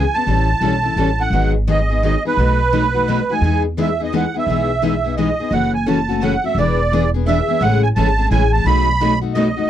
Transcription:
Already playing: G#5
0.14 B3 C#4 G#4 A5
0.27 A1 E3 G3 C#4 E4 A4
0.61 B1 E3 G3 C#4 E4 A4
0.83 C#4 E4 A4
0.96 A1 E3 G3 C#4 E4 A4
1.19 C#4 E4 A4 F#5
1.30 G#1 D#3 F#3 B3 D#4 G#4
1.67 D#3 F#3 B3 D#4 G#4 D#5
1.90 B3 D#4 G#4
2.03 D#3 F#3 B3 D#4 G#4 D#5
2.25 B3 D#4 G#4 B4
2.37 B1 B2 F#3 A3 D#4 F#4 B4
2.72 B2 F#3 A3 D#4 F#4 B4
2.94 A3 D#4 F#4
3.08 B2 F#3 A3 D#4 F#4 B4
3.30 A3 D#4 F#4 G#5
3.41 E2 E3 G#3 B3 D#4 G#4
3.78 E3 G#3 B3 D#4 G#4 E5
4.00 B3 D#4 G#4 D#5
4.13 E3 G#3 B3 D#4 G#4 F#5
4.34 B3 D#4 G#4 E5
4.47 B1 E3 G#3 B3 D#4 G#4
4.82 E3 G#3 B3 D#4 G#4
5.04 B3 D#4 G#4
5.17 E3 G#3 B3 D#4 G#4 D#5
5.40 B3 D#4 G#4
5.51 F#1 C#3 E3 F#3 A3 C#4 E4 F#4 A4 F#5
5.74 G#5
5.86 C#3 E3 F#3 A3 C#4 E4 F#4 A4 A5
6.09 A3 C#4 F#4
6.21 C#3 E3 F#3 A3 C#4 E4 F#4 A4 F#5
6.44 A3 C#4 F#4 E5
6.55 E1 E3 B3 D4 D5
6.59 G#4 B4
6.93 E3 B3 D4 G#4 B4
7.14 B3 D4 G#4
7.27 E3 B3 D4 G#4 B4 E5
7.48 B3 D4 G#4
7.61 A1 C#3 E3 G#3 A3 C#4 E4 G#4 A4 F#5
7.83 G#5
7.96 G#1 C#3 E3 G#3 A3 C#4 E4 G#4 A4 A5
8.18 A3 C#4 G#4
8.31 A1 C#3 E3 G#3 A3 C#4 E4 G#4 A4 G#5
8.53 A3 C#4 G#4 A5
8.65 B1 B2 F#3 A3 D#4 F#4 B4 B5
9.01 B2 F#3 A3 D#4 F#4 B4
9.21 A3 D#4 F#4
9.34 B2 F#3 A3 D#4 F#4 D#5
9.38 B4
9.57 A3 D#4 F#4

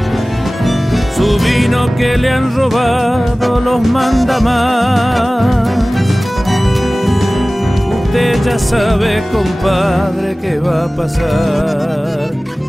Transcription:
Already playing: F#1 F#4
0.04 E3 A#3 D#4
0.17 A#3 D#4 E4, muted overdriven electric guitar stroke, open hi-hat
0.32 A#1, muted overdriven electric guitar stroke
0.45 E3 A#3 D#4, snare, clap, closed hi-hat, high conga
0.60 F#1 E3 G#3 A#3 D#4
0.74 muted overdriven electric guitar stroke, open hi-hat
0.88 A#1 E3 A#3 D#4
1.02 muted overdriven electric guitar stroke, kick, closed hi-hat, muted conga
1.16 G#1 E3 G#3 A#3 D#4, muted overdriven electric guitar stroke, closed hi-hat
1.30 A#1 E3 A#3 D#4, kick, open hi-hat, muted conga
1.45 C#2, muted overdriven electric guitar stroke
1.59 F#2 E3 A#3 D#4, snare, high conga
1.73 E2
1.86 E3 G#3 A#3 D#4, muted overdriven electric guitar stroke, mid tom, high conga
2.00 D#1 E3 A#3 D#4, floor tom
2.15 E2 E3, muted overdriven electric guitar stroke, kick, closed hi-hat, muted conga
2.29 F#3 G#3 D#4
2.43 G#3 D#4, muted overdriven electric guitar stroke, open hi-hat
2.57 F#2, muted overdriven electric guitar stroke
2.71 F#3 G#3 D#4, snare, clap, closed hi-hat, high conga
2.85 E2 F#3 G#3 D#4
2.99 muted overdriven electric guitar stroke, closed hi-hat
3.13 F#2 E3 F#3 G#3 D#4
3.27 G#2, muted overdriven electric guitar stroke, kick, closed hi-hat, muted conga
3.41 F#3 G#3 D#4, muted overdriven electric guitar stroke
3.55 F#3 G#3 D#4, kick, open hi-hat, muted conga, low conga
3.69 E3, muted overdriven electric guitar stroke
3.83 F#2 E3, muted overdriven electric guitar stroke, snare, clap, closed hi-hat, high conga
3.98 F#3 G#3 D#4, closed hi-hat
4.11 D#2 F#3 G#3 D#4, muted overdriven electric guitar stroke, kick, open hi-hat, high conga
4.25 G#3 D#4, muted overdriven electric guitar stroke, high conga
4.39 E2 E3, muted overdriven electric guitar stroke, kick, closed hi-hat, muted conga
4.55 F#3 G#3 D#4
4.68 G#3 D#4, muted overdriven electric guitar stroke, open hi-hat
4.82 G#2, muted overdriven electric guitar stroke
4.96 F#3 G#3 D#4, snare, clap, closed hi-hat, high conga
5.10 E2 F#3 G#3 D#4
5.24 muted overdriven electric guitar stroke, closed hi-hat
5.39 G#2 E3 F#3 G#3 D#4
5.52 F#2, muted overdriven electric guitar stroke, kick, closed hi-hat
5.66 F#3 G#3 D#4, muted overdriven electric guitar stroke
5.79 F#3 G#3 D#4, kick, open hi-hat, muted conga
5.94 E3, muted overdriven electric guitar stroke
6.08 E3 F#3 G#3 D#4, snare, clap, closed hi-hat, high conga
6.35 F#3 G#3 D#4, muted overdriven electric guitar stroke, kick, open hi-hat, high conga
6.50 F#3 G#3 D#4, high conga
6.64 C#2 C#3 B4, muted overdriven electric guitar stroke, kick, closed hi-hat, muted conga
6.79 F3 B3 D#4
6.92 B3 D#4, muted overdriven electric guitar stroke, open hi-hat
7.07 D#2 G#4, muted overdriven electric guitar stroke
7.21 F3 B3 D#4, snare, clap, closed hi-hat, high conga
7.34 B1 F3 B3 D#4
7.49 F4, muted overdriven electric guitar stroke, closed hi-hat
7.63 C#2 C#3 F3 B3 D#4
7.76 D#2, muted overdriven electric guitar stroke, kick, closed hi-hat, muted conga
7.91 F3 B3 D#4, muted overdriven electric guitar stroke, closed hi-hat
8.05 F3 B3 D#4 G#4, kick, open hi-hat, muted conga, low conga
8.19 C#3, muted overdriven electric guitar stroke
8.33 C#2 C#3 F3 B3 D#4, snare, clap, closed hi-hat, high conga
8.61 F1 F3 B3 D#4 F4, muted overdriven electric guitar stroke, kick, open hi-hat, high conga
8.75 F3 B3 D#4, high conga
8.90 F#1 F#4, muted overdriven electric guitar stroke, kick, closed hi-hat, muted conga
9.03 E3 A#3 D#4
9.17 A#3 D#4, muted overdriven electric guitar stroke, open hi-hat
9.31 C#2, muted overdriven electric guitar stroke
9.45 E3 A#3 D#4, snare, clap, closed hi-hat, high conga
9.60 A#1 E3 G#3 A#3 D#4
9.74 muted overdriven electric guitar stroke, open hi-hat
9.88 D#2 E3 A#3 D#4
11.14 G#1 B4, muted overdriven electric guitar stroke, kick, closed hi-hat, muted conga
11.28 C#4 F#4 B4
11.42 G#4, muted overdriven electric guitar stroke, open hi-hat
11.56 B1, muted overdriven electric guitar stroke

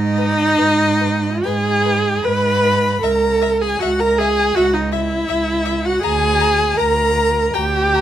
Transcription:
Already playing: G#2 D#4 D#5
0.17 B4
0.58 G#2 B4
1.00 B4
1.43 G#2 G#4 B4 G#5
1.85 B4
2.23 G#2 B4 B5
2.63 B4
3.01 C#2 A#4 E5 A#5
3.42 E5
3.61 G#4 G#5
3.79 C#2 F#4 E5 F#5
4.00 A#4 A#5
4.18 G#4 E5 G#5
4.55 C#2 F#4 E5 F#5
4.74 D#4 D#5
4.91 E4 E5
5.29 C#2 E5
5.65 E5
5.85 F#4 F#5
6.02 D2 G#4 G#5 A#5
6.40 A#5
6.77 D2 A#4 A#5
7.17 A#5
7.54 D2 G4 G5 A#5
7.94 A#5

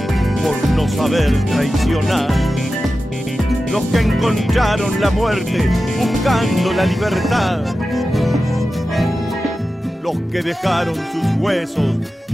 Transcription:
0.08 G1 F3 A3 B3 D4 F4 G4, kick, closed hi-hat, cabasa
0.24 cabasa
0.36 G2, open hi-hat, high conga
0.50 B3 F4 G4, muted slap bass stroke, cabasa
0.63 G1, kick, snare, cabasa
0.78 closed hi-hat, high conga, cabasa
0.91 G2, muted clean electric guitar stroke, open hi-hat
1.06 G2, cabasa
1.18 G1 B3 F4 G4, kick, closed hi-hat, high conga, cabasa
1.34 closed hi-hat, cabasa
1.46 G2, open hi-hat
1.61 muted slap bass stroke, high conga, cabasa
1.74 G1 F3 A3 B3 D4 G4, kick, snare, closed hi-hat, cabasa
1.88 B3 F4 G4, cabasa
2.01 G2, open hi-hat, high conga
2.16 G2, closed hi-hat, cabasa
2.28 C2 E3 C4 D4 E4 G4 B4, kick, closed hi-hat, cabasa
2.45 cabasa
2.56 C3, open hi-hat, high conga
2.71 C4 E4 D5, cabasa
2.84 C2, kick, snare, closed hi-hat, cabasa
2.99 closed hi-hat, high conga, cabasa
3.11 C3, muted clean electric guitar stroke, open hi-hat
3.26 C3, cabasa
3.38 C2 C4 E4 B4, kick, closed hi-hat, high conga, cabasa
3.54 closed hi-hat, cabasa
3.67 C3, open hi-hat
3.81 muted slap bass stroke, high conga, low conga, cabasa
3.94 C2, kick, snare, closed hi-hat, cabasa
4.08 C4 E4 B4, cabasa
4.21 C3 E3 B3 C4 D4 G4, open hi-hat, high conga
4.37 C3, closed hi-hat, cabasa
4.48 B1 A3 B3 C#4 D#4 F#4 A4 B4, kick, closed hi-hat, cabasa
4.64 closed hi-hat, cabasa
4.77 B2, open hi-hat, high conga
4.90 B3 D#4 A4, muted slap bass stroke, closed hi-hat, cabasa
5.04 B1, kick, snare, closed hi-hat, cabasa
5.19 closed hi-hat, high conga, cabasa
5.31 B2, muted clean electric guitar stroke, open hi-hat, low conga
5.46 B2, closed hi-hat, cabasa
5.58 B1 B3 D#4 A4, kick, closed hi-hat, high conga, cabasa
5.74 snare, closed hi-hat, cabasa
5.86 B2 A3 C#4 D#4 F#4 A4, open hi-hat
6.02 closed hi-hat, high conga, cabasa
6.14 B1, snare, closed hi-hat, cabasa
6.28 B3 D#4 F#4, closed hi-hat, cabasa
6.41 B2 A3 C#4 D#4 F#4 C#5, open hi-hat, high conga
6.57 B2, closed hi-hat, cabasa
6.68 E2 E3 G#3 D#4 E4 F#4 G#4 B4 D#5
6.96 muted clean electric guitar stroke, high conga, cabasa
7.11 D#4 E4 G#4, cabasa
7.24 snare, cabasa
7.39 high conga
7.52 cabasa
7.66 cabasa
7.79 D#4 E4 G#4 B4, high conga, cabasa
8.08 cabasa
8.22 high conga, low conga, cabasa
8.34 snare, cabasa
8.49 muted clean electric guitar stroke
8.61 muted clean electric guitar stroke, high conga, cabasa
8.77 cabasa
8.89 D#4 E4 G#4, cabasa
9.16 muted clean electric guitar stroke, high conga, cabasa
9.31 D#4 E4 G#4, cabasa
9.44 snare, cabasa

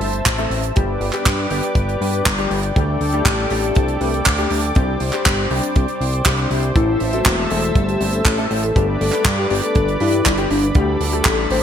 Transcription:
Already playing: C5 E5 A5 E6
0.01 G1 A3 C4 E4 C5, open hi-hat
0.13 closed hi-hat
0.26 A1, kick, clap, closed hi-hat
0.38 A3 C4 E4 A4, closed hi-hat
0.51 A1, open hi-hat
0.63 closed hi-hat
0.76 G1 G3 B3 D4 G4 B4 D5 G5 D6, kick, closed hi-hat
1.01 G1, open hi-hat
1.13 G3 B3 D4 G4, clap, closed hi-hat
1.26 G2, kick, clap, closed hi-hat
1.50 G1 G3 B3 D4 G4, open hi-hat
1.63 closed hi-hat
1.75 G1, kick, closed hi-hat
1.89 closed hi-hat
2.01 G2 G3 B3 D4 B4, open hi-hat
2.13 closed hi-hat
2.26 G1, kick, clap, closed hi-hat
2.38 G3 B3 D4 G4, closed hi-hat
2.51 G1, open hi-hat
2.63 closed hi-hat
2.76 D2 G3 A3 D4 G4 A4 D6, kick, closed hi-hat
3.01 D2, open hi-hat
3.12 G3 A3 D4 G4, closed hi-hat
3.26 A1, kick, clap, closed hi-hat
3.50 A1 G3 A3 D4 G4, open hi-hat
3.64 closed hi-hat
3.75 C2, kick, closed hi-hat
3.88 closed hi-hat
4.01 C2 G3 A3 D4 B4, open hi-hat
4.14 closed hi-hat
4.26 D2, kick, clap, closed hi-hat
4.38 G3 A3 D4 G4, closed hi-hat
4.50 D2, open hi-hat
4.63 closed hi-hat
4.75 C2 G3 C4 D4 G4 C5, kick, closed hi-hat
5.00 C2, open hi-hat
5.13 G3 C4 D4 G4, clap, closed hi-hat
5.26 G1, kick, clap, closed hi-hat
5.50 C2 G3 C4 D4 G4, open hi-hat
5.63 closed hi-hat
5.76 C2, kick, closed hi-hat
5.88 closed hi-hat
6.01 C2, open hi-hat
6.13 closed hi-hat
6.26 C2 G3 C4 D4 G4, kick, clap, closed hi-hat
6.38 closed hi-hat
6.51 C2 G3 C4 D4 E4, open hi-hat
6.63 closed hi-hat
6.76 A1 A3 C4 E4 A4 E5 A5 E6, kick, closed hi-hat
7.00 A1, open hi-hat
7.13 A3 C4 E4 F#4 A4, closed hi-hat
7.26 E1, kick, clap, closed hi-hat
7.50 E1 A3 C4 E4 A4, open hi-hat
7.64 closed hi-hat
7.75 G1, kick, closed hi-hat
7.88 G4, closed hi-hat
8.01 G1 A3 C4 E4 C5, open hi-hat
8.13 A4, closed hi-hat
8.25 A1, kick, clap, closed hi-hat
8.38 A3 C4 E4 A4, closed hi-hat
8.51 A1, open hi-hat
8.63 A4, closed hi-hat
8.76 G1 G3 B3 D4 G4 B4 D5 B5 D6, kick, closed hi-hat
9.01 G1 A4, open hi-hat
9.12 G3 B3 D4 G4, clap, closed hi-hat
9.25 G2, kick, clap, closed hi-hat
9.38 G4
9.50 G1 G3 B3 D4 G4, open hi-hat
9.63 A4, closed hi-hat
9.75 G1, kick, closed hi-hat
9.88 closed hi-hat
10.00 G2 G3 B3 D4 E4 B4, open hi-hat
10.13 closed hi-hat
10.25 G1, kick, clap, closed hi-hat
10.38 G3 B3 D4 G4, closed hi-hat
10.51 G1 D4, open hi-hat
10.63 closed hi-hat
10.75 D2 G3 A3 D4 G4 A4 D5 D6, kick, closed hi-hat
11.01 D2, open hi-hat
11.13 G3 A3 D4 G4 A4, closed hi-hat
11.25 A1, kick, clap, closed hi-hat
11.50 A1 G3 A3 D4 G4 C5, open hi-hat

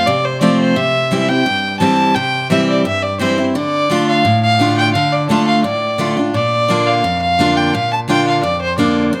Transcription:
0.07 C3 D5
0.25 C5
0.41 F3 A3 C4 F4 D5
0.60 C5
0.76 C3 E5
1.11 E3 G3 C4 E4
1.21 E5
1.28 C4 E4 G5
1.46 G2
1.80 E3 G3 C4 E4 A5
2.15 C3 G5
2.50 E3 G3 C4 E4 E5
2.70 D5
2.85 G2 E5
3.03 D5
3.19 E3 G3 C4 E4 C5
3.38 C4 E4
3.55 D3 D5
3.90 D3 A3 D4 F4
4.08 F5
4.25 A2
4.43 F5
4.59 D3 A3 D4 F4
4.78 G5
4.94 D3 F5
5.13 D5
5.29 D3 A3 D4 F4 A5
5.48 F5
5.64 A2 D5
5.98 D3 A3 D4 F4
6.17 D4 F4
6.34 A#2 D5
6.68 D3 A#3 D4 F4
6.87 F5
7.04 F2
7.22 F5
7.39 D3 A#3 D4 F4
7.57 G5
7.74 A#2 F5
7.93 A5
8.08 D3 A#3 D4 F4 G5
8.28 F5
8.43 F2 D5
8.62 C5
8.78 D3 A#3 D4 F4 D5
9.13 F2 C5

